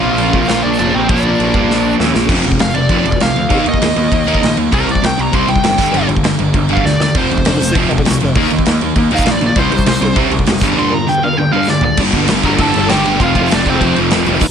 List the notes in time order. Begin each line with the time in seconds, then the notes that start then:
Already playing: A#2 F3 A#3 F4 F5
0.04 A#1
0.18 A#1, crash
0.33 A#1 A#2 F3 A#3, kick
0.49 A#1 F4 F5, snare, crash
0.63 A#1 D4 D5
0.78 F1 A#2 F3 A#3 D4 D5, crash
0.94 A#1 C4 C5
1.09 A#1 A#2 F3 A#3 D4 D5, kick, crash
1.40 A#1, crash
1.54 G2 A#2 F3 A#3, kick
1.69 A#1, snare
2.00 D#2 A#2 F3 A#3, snare
2.15 A#1, snare
2.29 F1 F2 C3 F3, kick, crash
2.44 F1 F2 C3, crash
2.52 kick
2.59 F1 F2 C3 F5, snare, crash
2.74 F1 F2 C3 D5, crash
2.89 F1 F2 C3 F3, kick, crash
3.05 F1 F2 C3, crash
3.12 kick
3.20 C2 F2 C3 F5, snare, crash
3.35 D2 F2 C3, crash
3.49 D#2 D#3 A#3 D#4, kick, crash
3.65 D#2 D#3 A#3 D#5, crash
3.74 kick
3.81 D#2 D#3 A#3, snare, crash
3.96 D#2 D#3 A#3, crash
4.12 D#2 D#3 A#3, kick, crash
4.27 D#2 D#3 A#3 D#4, crash
4.34 kick
4.42 A#1 D#3 A#3, snare, crash
4.57 D#2 D#3 A#3, crash
4.72 C2 C3 G3 C4 A#4, kick, crash
4.87 C2 C3 G3, crash
4.91 D5, kick
5.02 C2 C3 G3 G5, snare, crash
5.18 C2 C3 G3 A#5, crash
5.33 C2 C3 G3 C4 C6, kick, crash
5.47 C2 C3 G3 G5, crash
5.56 kick
5.64 G1 C3 G3, snare, crash
5.78 G1 G2 D3 G3, kick, crash
5.93 G1 G2 D3 G3, crash
6.08 G1 G2 D3, crash
6.17 kick
6.23 G1 G2 D3, snare, crash
6.39 G1 G2 D3, crash
6.54 G1 G2 D3, kick, crash
6.69 G1 G2 D3 G3, crash
6.73 F5, kick
6.85 D2 G2 D3 D5, snare
7.00 D#2 G2 D3 D5, snare
7.15 F1 F2 C3 F3 C5, kick, crash
7.31 F1 F2 C3, crash
7.38 kick
7.45 F1 F2 C3, snare, crash
7.60 F1 F2 C3, crash
7.75 F1 F2 C3 F3, kick, crash
7.91 F1 F2 C3, crash
7.98 kick
8.05 C2 F2 C3, snare, crash
8.20 F1 F2 C3, crash
8.35 D#2 D#3 A#3 D#4, kick, crash
8.50 D#2 D#3 A#3, crash
8.59 kick
8.66 D#2 D#3 A#3, snare, crash
8.81 D#2 D#3 A#3, crash
8.96 D#2 D#3 A#3, kick, crash
9.11 D#2 D#3 A#3 D#4, crash
9.15 F5, kick
9.26 A#1 D#3 A#3, snare, crash
9.31 D5
9.41 A#1 D#3 A#3, crash
9.46 D5
9.56 C2 C3 G3 C4 C5, kick, crash
9.70 C2 C3 G3, crash
9.79 kick
9.86 C2 C3 G3, snare, crash
10.00 C2 C3 G3, crash
10.16 C2 C3 G3 C4, kick, crash
10.31 C2 C3 G3, crash
10.39 kick
10.46 F1 C3 G3, snare, crash
10.61 G1 G2 D3 G3, kick, crash
10.76 G2 D3 G3 C6
10.91 G2 D3 A#5
11.07 G2 D3 G5
11.23 G2 D3 F5
11.37 G2 D3 G5
11.52 G2 D3 G3 F5
11.68 G2 D3 D5, snare
11.81 G2 D3 D5, floor tom
11.97 G1 G2 D3 G3, kick, crash
12.12 G1 G2 D3 G3, kick, crash
12.28 G1 G2 D3 G3, snare, crash
12.43 G1 G2 D3 G3 A#4 A#5, kick, crash
12.59 G1 G2 D3 G3 A4 A5, kick, crash
12.74 G1 G2 D3 G3, crash
12.89 G1 G2 D3 G3 G4 G5, snare, crash
13.05 G1 G2 D3 G3, crash
13.19 F1 F2 C3 F3 F4, kick, crash
13.23 F5
13.35 F1 F2 C3 F3, kick, crash
13.50 F1 F2 C3 F3 D4, snare, crash
13.55 D5
13.66 F1 F2 C3 F3 C4 C5, kick, crash
13.81 F1 F2 C3 F3, kick, crash
13.96 F1 F2 C3 F3, crash
14.11 F1 F2 C3 F3, snare, crash
14.26 F1 F2 C3 F3, crash
14.40 D#2 D#3 A#3 D#4, kick, crash